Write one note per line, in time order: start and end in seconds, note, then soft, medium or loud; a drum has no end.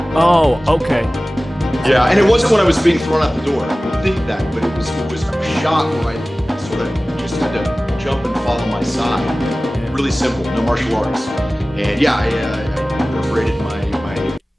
0.00 1.07 G1 loud
0.00 9.71 G3 medium
0.00 0.32 C4 medium
0.00 2.26 C4 medium
0.00 2.26 D#4 medium
0.00 2.27 A#4 medium
0.10 0.18 C4 medium
0.10 0.18 D#4 medium
0.10 0.18 G4 medium
0.10 0.18 A#4 medium
0.10 low conga medium
0.21 0.29 D#5 medium
0.21 closed hi-hat medium
0.21 muted conga soft
0.34 0.79 D#3 medium
0.34 0.41 D#5 medium
0.34 closed hi-hat soft
0.44 kick loud
0.44 closed hi-hat soft
0.44 ride medium
0.44 muted conga medium
0.68 kick loud
0.68 closed hi-hat medium
0.68 ride medium
0.80 1.27 C5 medium
0.80 snare soft
0.80 closed hi-hat soft
0.80 muted conga soft
0.90 1.13 C4 medium
0.90 snare loud
0.90 clap loud
0.90 closed hi-hat soft
0.90 ride medium
1.04 kick loud
1.04 muted conga medium
1.04 high conga medium
1.04 low conga medium
1.14 1.60 G1 loud
1.14 1.19 G3 medium
1.14 1.23 C4 medium
1.14 1.23 D#4 medium
1.14 1.23 G4 medium
1.14 1.23 A#4 loud
1.14 closed hi-hat medium
1.14 ride medium
1.27 closed hi-hat soft
1.27 ride soft
1.37 snare medium
1.37 closed hi-hat soft
1.37 ride medium
1.37 muted conga soft
1.50 1.83 D#3 medium
1.60 2.00 A#1 medium
1.60 1.70 C4 medium
1.60 1.70 D#4 medium
1.60 1.70 G4 medium
1.60 1.70 A#4 medium
1.60 kick medium
1.60 closed hi-hat medium
1.60 ride medium
1.60 muted conga medium
1.73 1.81 C4 medium
1.73 1.81 D#4 medium
1.73 1.81 G4 medium
1.73 1.81 A#4 medium
1.73 snare loud
1.73 closed hi-hat soft
1.73 ride medium
1.73 high conga loud
1.84 2.19 C3 loud
1.84 clap loud
1.84 closed hi-hat soft
1.96 2.09 C4 medium
1.96 2.09 D#4 medium
1.96 2.09 G4 medium
1.96 2.09 A#4 medium
1.96 kick medium
1.96 ride medium
1.96 muted conga medium
1.96 low conga medium
2.07 2.22 C2 medium
2.07 closed hi-hat medium
2.07 open hi-hat medium
2.20 2.30 G3 medium
2.20 snare medium
2.20 closed hi-hat soft
2.20 muted conga medium
2.20 high conga loud
2.29 3.63 D#2 loud
2.29 9.71 A#3 medium
2.29 5.99 D#4 medium
2.29 14.38 A#4 medium
2.29 kick loud
2.29 closed hi-hat soft
2.29 ride medium
2.43 2.53 D#3 medium
2.43 ride soft
2.43 muted conga medium
2.54 closed hi-hat medium
2.54 ride medium
2.66 kick medium
2.66 closed hi-hat soft
2.66 muted conga medium
2.77 2.88 D#4 medium
2.77 snare loud
2.77 clap loud
2.77 closed hi-hat soft
2.77 ride medium
2.89 2.94 D#3 medium
2.89 snare medium
2.89 low conga medium
3.00 3.09 A#3 medium
3.00 3.09 D#4 medium
3.00 3.09 G4 medium
3.00 3.09 A#4 loud
3.00 closed hi-hat medium
3.00 ride medium
3.00 muted conga soft
3.13 snare medium
3.13 closed hi-hat soft
3.23 kick loud
3.23 closed hi-hat soft
3.23 ride medium
3.23 muted conga medium
3.36 3.46 D#3 medium
3.36 snare medium
3.47 3.55 G3 medium
3.47 snare soft
3.47 closed hi-hat medium
3.47 ride medium
3.59 3.69 D#3 medium
3.59 3.67 A#3 medium
3.59 3.67 D#4 medium
3.59 3.67 G4 medium
3.59 3.67 A#4 medium
3.59 closed hi-hat soft
3.59 muted conga soft
3.70 4.05 D#4 medium
3.70 snare loud
3.70 clap loud
3.70 closed hi-hat soft
3.70 ride medium
3.83 3.90 A#3 medium
3.83 3.90 D#4 medium
3.83 3.90 G4 medium
3.83 3.90 A#4 medium
3.83 muted conga medium
3.83 low conga medium
3.93 4.08 A#1 medium
3.93 4.01 D#5 medium
3.93 kick medium
3.93 closed hi-hat medium
3.93 ride medium
4.06 4.51 G3 medium
4.06 4.13 D#5 medium
4.06 kick medium
4.06 closed hi-hat soft
4.16 4.31 D#2 medium
4.16 kick loud
4.16 closed hi-hat soft
4.16 ride medium
4.16 muted conga medium
4.39 5.56 D#2 loud
4.39 kick medium
4.39 closed hi-hat medium
4.39 ride medium
4.39 muted conga medium
4.52 snare medium
4.52 closed hi-hat soft
4.62 4.85 D#4 medium
4.62 snare loud
4.62 clap loud
4.62 closed hi-hat soft
4.62 ride medium
4.76 kick medium
4.76 muted conga soft
4.76 high conga medium
4.76 low conga medium
4.85 4.95 A#3 medium
4.85 4.91 A#3 medium
4.85 4.95 D#4 medium
4.85 4.95 G4 medium
4.85 4.95 A#4 loud
4.85 closed hi-hat medium
4.85 ride medium
4.98 closed hi-hat soft
4.98 ride soft
4.98 muted conga medium
5.09 closed hi-hat soft
5.09 ride medium
5.22 5.55 G3 medium
5.22 kick medium
5.32 5.52 C5 loud
5.32 closed hi-hat medium
5.32 ride medium
5.32 muted conga medium
5.45 5.53 A#3 medium
5.45 5.53 D#4 medium
5.45 5.53 G4 medium
5.45 5.53 A#4 medium
5.45 closed hi-hat soft
5.45 ride soft
5.45 high conga medium
5.55 6.66 G2 medium
5.55 5.91 D#3 loud
5.55 snare loud
5.55 clap loud
5.55 closed hi-hat soft
5.55 ride medium
5.55 muted conga medium
5.69 5.76 A#3 medium
5.69 5.76 D#4 medium
5.69 5.76 G4 medium
5.69 5.76 A#4 medium
5.69 low conga medium
5.79 6.45 A#4 loud
5.79 closed hi-hat medium
5.79 open hi-hat medium
5.92 6.02 A#3 medium
5.92 snare medium
5.92 closed hi-hat soft
5.92 muted conga medium
5.92 high conga medium
6.02 9.71 D5 medium
6.02 kick loud
6.02 closed hi-hat soft
6.02 ride medium
6.15 6.25 D#3 medium
6.15 ride soft
6.15 muted conga medium
6.26 closed hi-hat medium
6.26 ride medium
6.39 kick medium
6.39 closed hi-hat soft
6.49 6.61 D#4 medium
6.49 snare loud
6.49 clap loud
6.49 closed hi-hat soft
6.49 ride medium
6.49 muted conga medium
6.61 6.66 D#3 medium
6.61 snare soft
6.61 low conga medium
6.72 8.52 A#1 loud
6.72 6.81 A#3 medium
6.72 6.81 D#4 medium
6.72 6.81 G4 medium
6.72 6.81 A#4 loud
6.72 closed hi-hat medium
6.72 ride medium
6.72 muted conga medium
6.85 snare soft
6.85 closed hi-hat soft
6.95 kick loud
6.95 closed hi-hat soft
6.95 ride medium
7.08 7.18 D#3 medium
7.08 snare medium
7.08 muted conga medium
7.18 7.27 G3 medium
7.18 snare medium
7.18 closed hi-hat medium
7.18 ride medium
7.31 7.41 D#3 medium
7.31 7.39 A#3 medium
7.31 7.39 D#4 medium
7.31 7.39 G4 medium
7.31 7.39 A#4 medium
7.31 closed hi-hat soft
7.31 muted conga medium
7.41 7.77 D#4 medium
7.41 snare loud
7.41 clap loud
7.41 closed hi-hat soft
7.41 ride medium
7.55 7.62 A#3 medium
7.55 7.62 D#4 medium
7.55 7.62 G4 medium
7.55 7.62 A#4 medium
7.55 low conga medium
7.65 7.74 D#5 medium
7.65 kick loud
7.65 closed hi-hat medium
7.65 ride medium
7.65 muted conga soft
7.78 8.23 G3 medium
7.78 7.85 D#5 medium
7.78 kick loud
7.78 closed hi-hat soft
7.88 kick loud
7.88 closed hi-hat soft
7.88 ride medium
7.88 muted conga medium
8.11 kick loud
8.11 closed hi-hat medium
8.11 ride medium
8.24 8.71 C5 loud
8.24 snare soft
8.24 closed hi-hat soft
8.24 muted conga medium
8.35 8.57 D#4 medium
8.35 snare loud
8.35 clap loud
8.35 closed hi-hat soft
8.35 ride medium
8.47 kick medium
8.47 muted conga medium
8.47 high conga medium
8.47 low conga medium
8.58 9.04 A#1 loud
8.58 8.67 A#3 medium
8.58 8.63 A#3 medium
8.58 8.67 D#4 medium
8.58 8.67 G4 medium
8.58 8.67 A#4 loud
8.58 closed hi-hat medium
8.58 ride medium
8.71 closed hi-hat soft
8.71 ride soft
8.82 snare medium
8.82 closed hi-hat soft
8.82 ride medium
8.82 swell medium
8.82 muted conga medium
8.88 snare medium
8.88 ride medium
8.94 9.27 G3 medium
8.94 snare medium
8.94 ride medium
9.00 snare medium
9.00 ride medium
9.04 9.45 A#1 medium
9.04 9.14 A#3 medium
9.04 9.14 D#4 medium
9.04 9.14 G4 medium
9.04 9.14 A#4 loud
9.04 snare medium
9.04 closed hi-hat medium
9.04 ride medium
9.04 muted conga medium
9.17 9.25 A#3 medium
9.17 9.25 D#4 medium
9.17 9.25 G4 medium
9.17 9.25 A#4 medium
9.17 snare medium
9.17 closed hi-hat soft
9.17 ride medium
9.17 high conga medium
9.28 9.63 D#3 loud
9.28 snare loud
9.28 clap loud
9.28 closed hi-hat soft
9.28 ride medium
9.40 9.53 A#3 medium
9.40 9.53 D#4 medium
9.40 9.53 G4 medium
9.40 9.53 A#4 medium
9.40 snare loud
9.40 ride medium
9.40 muted conga medium
9.40 low conga medium
9.46 snare medium
9.46 ride medium
9.51 snare loud
9.51 closed hi-hat medium
9.51 ride medium
9.63 9.74 A#3 medium
9.63 snare loud
9.63 closed hi-hat soft
9.63 ride medium
9.63 muted conga medium
9.63 high conga medium
9.74 11.08 C2 loud
9.74 14.38 G3 medium
9.74 14.38 C4 medium
9.74 14.38 D#4 medium
9.74 kick loud
9.74 closed hi-hat soft
9.74 ride medium
9.87 9.97 C3 medium
9.87 ride soft
9.87 muted conga medium
9.98 closed hi-hat medium
9.98 ride medium
10.10 kick medium
10.10 closed hi-hat soft
10.10 muted conga medium
10.21 10.33 C4 medium
10.21 snare loud
10.21 clap loud
10.21 closed hi-hat soft
10.21 ride medium
10.34 10.38 C3 medium
10.34 snare medium
10.34 low conga medium
10.44 10.53 C4 medium
10.44 10.53 D#4 medium
10.44 10.53 G4 medium
10.44 10.53 A#4 loud
10.44 closed hi-hat medium
10.44 ride medium
10.44 muted conga medium
10.57 snare soft
10.57 closed hi-hat soft
10.67 kick loud
10.67 closed hi-hat soft
10.67 ride medium
10.67 muted conga medium
10.80 10.90 C3 medium
10.80 snare medium
10.90 10.99 F3 medium
10.90 snare soft
10.90 closed hi-hat medium
10.90 ride medium
11.03 11.13 C3 medium
11.03 11.11 C4 medium
11.03 11.11 D#4 medium
11.03 11.11 G4 medium
11.03 11.11 A#4 medium
11.03 closed hi-hat soft
11.03 muted conga medium
11.14 11.49 C4 medium
11.14 snare loud
11.14 clap loud
11.14 closed hi-hat soft
11.14 ride medium
11.27 11.34 C4 medium
11.27 11.34 D#4 medium
11.27 11.34 G4 medium
11.27 11.34 A#4 medium
11.27 muted conga medium
11.27 low conga medium
11.37 11.52 A#1 medium
11.37 11.46 D#5 medium
11.37 kick medium
11.37 closed hi-hat medium
11.37 ride medium
11.50 11.95 D#3 medium
11.50 11.57 D#5 medium
11.50 kick medium
11.50 closed hi-hat soft
11.60 11.75 C2 loud
11.60 kick loud
11.60 closed hi-hat soft
11.60 ride medium
11.60 muted conga medium
11.84 13.00 C2 loud
11.84 kick medium
11.84 closed hi-hat medium
11.84 ride medium
11.84 muted conga medium
11.97 snare soft
11.97 closed hi-hat soft
12.07 12.29 C4 medium
12.07 snare loud
12.07 clap loud
12.07 closed hi-hat soft
12.07 ride loud
12.19 kick medium
12.19 muted conga medium
12.19 high conga medium
12.19 low conga medium
12.30 12.35 G3 medium
12.30 12.39 C4 medium
12.30 12.39 D#4 medium
12.30 12.39 G4 medium
12.30 12.39 A#4 loud
12.30 closed hi-hat medium
12.30 ride medium
12.43 closed hi-hat soft
12.43 ride soft
12.43 muted conga medium
12.53 closed hi-hat soft
12.53 ride medium
12.66 12.99 D#3 medium
12.66 kick medium
12.76 12.96 C5 loud
12.76 closed hi-hat medium
12.76 ride medium
12.76 muted conga medium
12.90 12.97 C4 medium
12.90 12.97 D#4 medium
12.90 12.97 G4 medium
12.90 12.97 A#4 medium
12.90 closed hi-hat soft
12.90 ride soft
12.90 high conga loud
12.99 14.10 D#2 loud
12.99 13.35 C3 loud
12.99 snare loud
12.99 clap loud
12.99 closed hi-hat soft
12.99 ride medium
12.99 muted conga medium
13.13 13.20 C4 medium
13.13 13.20 D#4 medium
13.13 13.20 G4 medium
13.13 13.20 A#4 medium
13.13 low conga medium
13.23 13.89 A#4 loud
13.23 closed hi-hat medium
13.23 open hi-hat medium
13.36 13.46 G3 medium
13.36 snare medium
13.36 closed hi-hat soft
13.36 muted conga medium
13.36 high conga medium
13.47 kick loud
13.47 closed hi-hat soft
13.47 ride loud
13.59 13.69 C3 medium
13.59 ride soft
13.59 muted conga medium
13.70 closed hi-hat medium
13.70 ride medium
13.82 kick medium
13.82 closed hi-hat soft
13.92 14.05 C4 medium
13.92 snare loud
13.92 clap loud
13.92 closed hi-hat soft
13.92 ride loud
13.92 muted conga medium
14.06 14.10 C3 medium
14.06 snare medium
14.06 low conga medium
14.16 14.38 G1 loud
14.16 14.25 C4 medium
14.16 14.25 D#4 medium
14.16 14.25 G4 medium
14.16 14.25 A#4 loud
14.16 closed hi-hat medium
14.16 ride medium
14.16 muted conga medium
14.28 snare medium
14.28 closed hi-hat soft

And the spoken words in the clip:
Oh, okay. Yeah, and it wasn't when I was being thrown out the door. You would think that, but it was it was a shot where I sort of just had to jump and fall on my side. Yeah. Really simple, no martial arts. And yeah, I, uh, I perforated my my